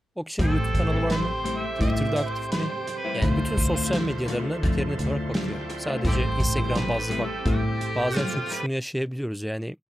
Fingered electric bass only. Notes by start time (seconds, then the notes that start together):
0.40 A1
0.75 A1
1.81 A2
3.22 D2
3.58 D2
4.64 F2
4.99 D2
6.05 A1
6.40 A1
7.46 A2